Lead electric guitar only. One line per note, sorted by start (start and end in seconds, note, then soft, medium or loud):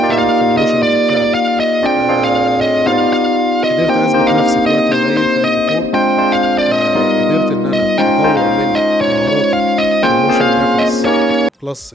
0.00 0.11 G5 loud
0.10 0.17 E5 medium
0.18 0.57 F5 loud
0.57 0.82 D#5 medium
0.83 1.08 D5 medium
1.10 1.34 D5 medium
1.34 1.57 F5 loud
1.60 1.85 D#5 loud
1.86 2.24 G5 loud
2.24 2.61 F5 loud
2.61 2.87 D#5 medium
2.87 3.12 F5 loud
3.13 3.63 F5 medium
3.64 3.87 D#5 medium
3.90 4.29 G5 loud
4.27 4.66 F5 medium
4.66 4.92 D#5 medium
4.91 5.16 C5 medium
5.17 5.43 C5 medium
5.44 5.67 D#5 medium
5.69 5.76 D#5 medium
5.94 6.34 G5 loud
6.32 6.58 F5 medium
6.58 6.72 D5 medium
6.72 7.48 D#5 medium
7.73 8.00 D#5 medium
7.98 8.34 G5 loud
8.37 8.77 F5 loud
8.75 9.01 D#5 medium
9.01 9.26 C#5 medium
9.28 9.51 C#5 medium
9.53 9.79 F5 medium
9.78 10.05 D#5 medium
10.03 10.41 G5 loud
10.41 10.81 F5 loud
10.78 10.86 D#5 medium
11.05 11.29 C#5 medium
11.30 11.49 C#5 medium